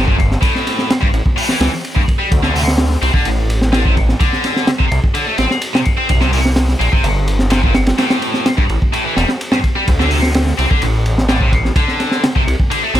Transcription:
Already playing: G1
0.07 A#2, kick
0.19 kick, ride
0.31 snare
0.42 A2, kick, ride
0.55 snare
0.67 snare, ride
0.79 snare
0.90 snare, ride
1.01 G2, kick
1.13 A1, ride
1.26 kick
1.36 A2, open hi-hat
1.49 E3, snare
1.60 C#2 E3, snare, ride
1.73 snare
1.85 ride
1.96 G2, kick
2.08 kick, ride
2.19 G3
2.32 D2, kick, ride
2.43 D3, snare
2.55 C3, open hi-hat
2.68 snare
2.78 snare, ride
2.90 snare
3.02 C2 C4, ride
3.14 D3, kick
3.25 A1, ride
3.50 ride
3.62 snare
3.73 D3, snare, ride
3.85 C3, kick
3.97 kick, ride
4.09 snare
4.20 D3, kick, ride
4.33 snare
4.44 snare, ride
4.56 snare
4.67 snare, ride
4.79 C3, kick
4.91 C2, ride
5.04 kick
5.15 D3, ride
5.27 A3
5.38 A1 C4, snare, ride
5.51 snare
5.62 ride
5.75 C3, snare
5.85 kick, ride
5.98 C4
6.09 C2, kick, ride
6.21 C3, snare
6.33 A#2, open hi-hat
6.46 snare
6.56 snare, ride
6.68 snare
6.80 A#1 A#3, ride
6.92 C3, kick
7.03 G1, ride
7.28 ride
7.39 snare
7.50 C3, snare, ride
7.63 A#2, kick
7.74 snare, ride
7.87 snare, ride
7.98 A2, snare, ride
8.10 snare, ride
8.22 snare, ride
8.34 snare
8.46 snare, ride
8.57 G2, kick
8.69 A1, ride
8.82 kick
8.93 A2, ride
9.04 E3
9.16 E1 G3, snare, ride
9.29 snare
9.41 ride
9.52 G2, snare
9.64 kick, ride
9.76 G3
9.88 D2, kick, ride
10.00 D3, snare
10.11 C3, open hi-hat
10.23 snare
10.34 snare, ride
10.47 snare
10.58 C2 C4, ride
10.70 D3, kick
10.82 A1, ride
11.06 ride
11.18 snare
11.29 D3, snare, ride
11.41 C3, kick
11.53 kick, ride
11.65 snare
11.76 D3, kick, ride
11.88 snare
12.00 snare, ride
12.11 snare
12.24 snare, ride
12.36 C3, kick
12.47 C2, ride
12.60 kick
12.71 D3, ride
12.83 A3
12.94 A1 C4, snare, ride

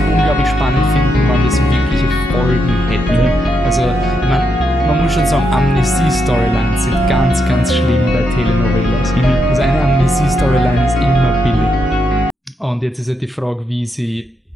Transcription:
Already playing: D#3 G#3 F#4 F#5
0.00 G#1 C#4
0.19 F#4
0.38 G#1 C#4
0.57 F#4
0.76 G#1 D#3
0.95 C#4
1.14 A#1 G#3
1.34 F#4
1.53 C2 C#4
1.72 F#4
1.91 F1 C#4
2.11 F#4
2.30 F#1 F3
2.49 C#4
2.68 F#1 G#4
2.88 A#3
3.06 F#1 G#4 D#5
3.26 C#4
3.45 F#1 G#4 F5
3.64 C#4
3.83 F#1 F3 F#5
4.03 C#4
4.22 G#1 G#4
4.42 A#3
4.60 C2 G#4 F5
4.80 C#4
4.98 F#1 G#4
5.19 C#4
5.37 G#1 F#3 G#5
5.57 D#4
5.75 G#1 F#4 F#5
5.96 C4
6.14 G#1 F#4
6.34 D#4
6.53 G#1 F#4
6.73 D#4
6.92 G#1 F#3 F5
7.11 D#4
7.30 C2 F#4
7.49 C4 D#5
7.69 D#2 F#4 C5
7.88 D#4
8.07 F1 F#4
8.27 D#4
8.46 F#1 F3
8.65 C#4
8.84 F#1 G#4
9.04 A#3
9.23 F#1 G#4 D#5
9.42 C#4
9.61 F#1 G#4 F5
9.80 C#4
9.99 F#1 F3 F#5
10.19 C#4
10.38 G#1 G#4
10.57 A#3
10.76 A#1 G#4 F5
10.96 C#4
11.14 F#1 G#4
11.34 C#4
11.53 G#1 D#3 F#5
11.73 C#4
11.91 G#1 F#4
12.11 G#3

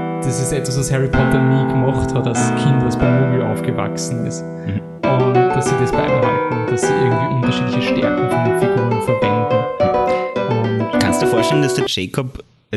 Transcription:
Already playing: E3 G3 B3
1.13 C3 E3
1.18 A3
2.35 B2 D#3
2.40 A3
2.99 E2 E3
3.04 G3
5.03 G3 E4
5.20 G4
5.35 F#3 F#4
5.50 A4
5.66 E3 G4
5.93 D3 A4
6.08 C5
6.22 D#3 B4
6.52 A4
6.68 F#4
6.82 E3 G4
7.11 E4
7.42 F#3 B3
7.73 G3
7.86 C4
8.02 F#3 D4
8.17 F#4
8.31 E3 E4
8.45 F#4
8.62 G3 G4
8.77 B4
8.91 A4
9.07 C5
9.22 D3 B4
9.50 C5
9.80 F#3 D5
9.94 B4
10.07 C5
10.36 G3 B4
10.51 A4
10.64 G4
10.80 E4
10.93 B3 D4
11.07 E4
11.22 F#4
11.37 E4
11.51 F#4
11.80 G4

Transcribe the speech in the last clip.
das ist etwas, was Harry Potter nie gemacht hat als Kind, was beim Muggel aufgewachsen ist. Mhm. Und dass sie das beibehalten, dass sie irgendwie unterschiedliche Stärken von den Figuren verwenden. Mhm. Und Kannst du dir vorstellen, dass der Jacob